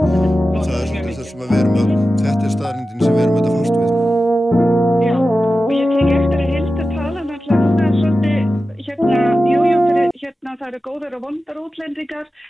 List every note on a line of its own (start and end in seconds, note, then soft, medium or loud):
0.01 1.03 D#2 medium
0.01 0.10 F3 soft
0.01 1.03 A#3 medium
0.01 1.04 C#4 medium
0.01 1.04 F4 medium
0.06 1.16 F#3 medium
0.06 1.07 F#3 medium
1.50 2.53 G#2 medium
1.50 2.53 F#3 medium
1.50 2.53 A#3 medium
1.50 2.53 C4 medium
1.50 2.54 D#4 medium
1.90 2.24 D#5 medium
2.27 2.62 F5 medium
2.65 2.99 F#5 medium
3.00 4.03 A#2 medium
3.00 4.03 F3 medium
3.00 4.03 C4 medium
3.00 4.03 D4 medium
3.00 4.03 A4 medium
3.04 3.66 A3 medium
3.64 4.53 A#3 medium
4.51 5.53 A#2 medium
4.51 5.53 F3 medium
4.51 5.17 A#3 medium
4.51 5.54 C4 medium
4.51 4.60 D#4 medium
4.51 5.53 A4 medium
4.59 5.57 F4 medium
5.15 5.31 C4 medium
5.30 5.69 A3 medium
5.67 6.78 C#4 loud
6.00 7.03 D#2 medium
6.00 7.03 F#3 medium
6.00 7.03 A#3 medium
6.00 7.03 C#4 medium
6.00 7.04 F4 medium
7.50 8.53 G#2 medium
7.50 8.53 F#3 medium
7.50 8.53 A#3 medium
7.50 8.53 C4 medium
7.50 8.53 D#4 medium
7.50 8.54 F4 medium
8.99 10.03 C#3 medium
8.99 10.03 G#3 medium
8.99 10.04 A#3 medium
8.99 9.05 E4 medium
9.03 10.04 C4 medium
9.03 10.04 D#4 medium
9.03 10.04 F4 medium
9.03 10.11 F4 loud